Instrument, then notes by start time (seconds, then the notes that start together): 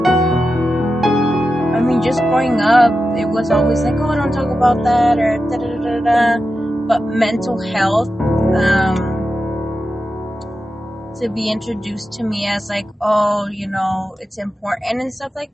grand piano
0.05 E2 F#4 F#5
0.31 B2
0.55 E3
0.80 G#3
1.03 D4 G#4 G#5
1.32 F#4
1.60 E4
1.89 F#4
2.17 E4 E5
2.49 D4
2.81 G#3
3.14 E3
3.50 D2 D4 D5
3.87 A2
4.23 F#3
4.61 A3
4.98 D4
5.38 E4
5.76 D4
6.17 A3
6.56 D4
6.97 A3
7.37 F#3
7.80 A2
8.19 D2
8.25 A2
8.31 F#3
8.38 A3
8.43 C#4
8.48 F#4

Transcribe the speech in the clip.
I mean, just growing up, it was always like, oh, don't talk about that or da da da da. But mental health, um, to be introduced to me as like, oh, you know, it's important and stuff like